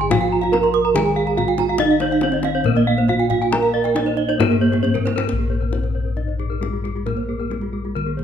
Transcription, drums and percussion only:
0.01 kendang slap soft
0.11 kendang high medium
0.11 kendang low loud
0.43 kendang slap soft
0.53 kendang high medium
0.64 kendang slap soft
0.96 kendang high medium
0.96 kendang low medium
1.06 kendang slap soft
1.38 kendang low medium
1.58 kendang high soft
1.58 kendang low soft
1.68 kendang slap soft
1.78 kendang high soft
1.78 kendang low medium
2.00 kendang high medium
2.11 kendang slap soft
2.21 kendang high medium
2.32 kendang slap soft
2.43 kendang high medium
2.64 kendang low medium
2.75 kendang slap soft
3.08 kendang low medium
3.31 kendang low medium
3.42 kendang slap soft
3.53 kendang high medium
3.53 kendang low medium
3.64 kendang slap soft
3.85 kendang slap soft
3.96 kendang high medium
4.08 kendang slap soft
4.29 kendang slap soft
4.40 kendang high medium
4.40 kendang low medium
4.52 kendang slap soft
4.73 kendang slap soft
4.84 kendang low soft
4.95 kendang low medium
5.07 kendang high medium
5.18 kendang high medium
5.29 kendang low soft
5.40 kendang slap soft
5.62 kendang slap soft
5.73 kendang high soft
5.84 kendang slap soft
6.17 kendang low soft
6.29 kendang slap soft
6.39 kendang low soft
6.52 kendang slap soft
6.63 kendang high soft
6.63 kendang low soft
6.85 kendang high soft
6.97 kendang slap soft
7.07 kendang low soft
7.17 kendang slap soft
7.40 kendang slap soft
7.51 kendang high soft
7.61 kendang slap soft
7.96 kendang low soft
8.07 kendang slap soft
8.19 kendang low soft

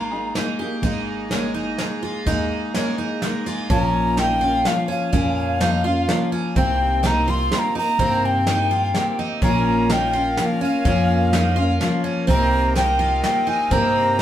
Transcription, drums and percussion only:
0.35 snare medium
0.35 ride soft
0.83 kick medium
0.83 ride soft
1.31 snare medium
1.31 ride soft
1.78 snare medium
1.78 ride soft
2.27 kick medium
2.27 ride soft
2.74 snare medium
2.74 ride soft
3.22 snare medium
3.22 ride soft
3.46 ride soft
3.70 kick medium
3.70 closed hi-hat soft
4.17 snare medium
4.17 closed hi-hat medium
4.65 snare medium
4.65 closed hi-hat medium
5.13 kick medium
5.13 closed hi-hat medium
5.61 snare medium
5.61 closed hi-hat medium
6.09 snare medium
6.09 closed hi-hat medium
6.56 kick medium
6.56 closed hi-hat medium
7.04 snare medium
7.04 closed hi-hat soft
7.52 snare medium
7.52 closed hi-hat soft
7.99 kick medium
7.99 closed hi-hat medium
8.47 snare medium
8.47 closed hi-hat medium
8.94 snare medium
8.94 closed hi-hat medium
9.41 kick loud
9.41 closed hi-hat medium
9.89 snare medium
9.89 closed hi-hat medium
10.37 snare medium
10.37 closed hi-hat medium
10.85 kick loud
10.85 closed hi-hat medium
11.33 snare medium
11.33 closed hi-hat medium
11.81 snare medium
11.81 closed hi-hat medium
12.28 kick medium
12.28 closed hi-hat medium
12.76 snare medium
12.76 closed hi-hat medium
13.24 snare medium
13.24 closed hi-hat medium
13.71 kick medium
13.71 closed hi-hat medium

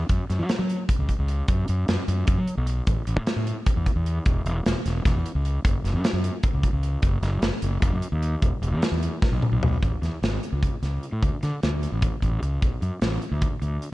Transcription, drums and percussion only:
0.09 kick loud
0.09 closed hi-hat medium
0.30 snare soft
0.30 closed hi-hat medium
0.49 snare loud
0.49 closed hi-hat medium
0.70 closed hi-hat medium
0.89 kick loud
0.89 closed hi-hat loud
1.09 kick medium
1.09 closed hi-hat medium
1.28 closed hi-hat medium
1.48 kick loud
1.48 closed hi-hat medium
1.68 closed hi-hat medium
1.88 snare loud
1.88 closed hi-hat medium
2.08 closed hi-hat medium
2.27 kick loud
2.27 closed hi-hat loud
2.47 closed hi-hat medium
2.67 closed hi-hat medium
2.87 kick loud
2.87 closed hi-hat medium
3.07 closed hi-hat medium
3.27 snare loud
3.27 closed hi-hat medium
3.47 closed hi-hat medium
3.66 kick loud
3.66 closed hi-hat medium
3.86 kick medium
3.86 closed hi-hat medium
4.06 closed hi-hat medium
4.26 kick loud
4.26 closed hi-hat medium
4.46 closed hi-hat medium
4.66 snare loud
4.66 closed hi-hat medium
4.86 snare soft
4.86 closed hi-hat medium
5.05 kick loud
5.05 snare soft
5.05 closed hi-hat medium
5.26 closed hi-hat medium
5.45 closed hi-hat medium
5.65 kick loud
5.65 closed hi-hat medium
5.85 snare soft
5.85 closed hi-hat medium
6.04 snare loud
6.04 closed hi-hat medium
6.24 closed hi-hat medium
6.43 kick loud
6.43 closed hi-hat medium
6.63 kick medium
6.63 closed hi-hat medium
6.83 closed hi-hat medium
7.02 kick loud
7.02 closed hi-hat medium
7.23 snare soft
7.23 closed hi-hat medium
7.42 snare loud
7.42 closed hi-hat medium
7.62 closed hi-hat medium
7.82 kick loud
7.82 closed hi-hat loud
8.02 closed hi-hat medium
8.22 closed hi-hat medium
8.42 kick loud
8.42 closed hi-hat medium
8.63 closed hi-hat medium
8.82 snare loud
8.82 closed hi-hat loud
9.03 closed hi-hat medium
9.22 kick loud
9.22 snare medium
9.42 mid tom medium
9.63 floor tom loud
9.83 kick loud
9.83 closed hi-hat medium
10.03 snare soft
10.03 closed hi-hat medium
10.23 snare loud
10.23 closed hi-hat medium
10.43 closed hi-hat medium
10.63 kick loud
10.63 closed hi-hat medium
10.83 snare soft
10.83 closed hi-hat medium
11.03 closed hi-hat medium
11.23 kick medium
11.23 closed hi-hat medium
11.43 snare soft
11.43 closed hi-hat medium
11.63 snare loud
11.63 closed hi-hat medium
11.83 closed hi-hat medium
12.02 kick loud
12.02 closed hi-hat medium
12.22 kick medium
12.22 closed hi-hat medium
12.43 closed hi-hat medium
12.62 kick medium
12.62 closed hi-hat medium
12.82 closed hi-hat medium
13.02 snare loud
13.02 closed hi-hat medium
13.22 closed hi-hat medium
13.41 kick loud
13.41 closed hi-hat medium
13.62 closed hi-hat medium
13.82 closed hi-hat medium

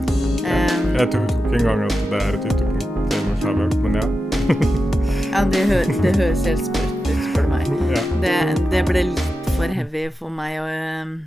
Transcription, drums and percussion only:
0.08 kick loud
0.08 closed hi-hat medium
0.08 crash loud
0.38 closed hi-hat medium
0.68 snare loud
0.68 closed hi-hat medium
0.99 closed hi-hat medium
1.29 kick medium
1.29 closed hi-hat medium
1.59 closed hi-hat medium
1.90 snare loud
1.90 closed hi-hat medium
2.20 open hi-hat medium
2.50 kick loud
2.50 closed hi-hat medium
2.80 closed hi-hat medium
3.11 snare loud
3.11 closed hi-hat medium
3.41 closed hi-hat medium
3.71 kick medium
3.71 closed hi-hat medium
4.02 closed hi-hat medium
4.32 snare loud
4.32 closed hi-hat medium
4.62 kick medium
4.62 open hi-hat medium
4.93 kick loud
4.93 closed hi-hat medium
5.23 closed hi-hat medium
5.53 snare loud
5.53 closed hi-hat medium
5.84 closed hi-hat medium
6.14 kick medium
6.14 closed hi-hat medium
6.44 closed hi-hat medium
6.74 snare loud
6.74 closed hi-hat medium
7.05 open hi-hat medium
7.35 kick loud
7.35 closed hi-hat medium
7.65 closed hi-hat medium
7.96 snare loud
7.96 closed hi-hat medium
8.26 closed hi-hat medium
8.56 kick medium
8.56 closed hi-hat medium
8.87 kick medium
8.87 closed hi-hat medium
9.17 snare loud
9.17 closed hi-hat medium
9.47 kick medium
9.47 open hi-hat medium

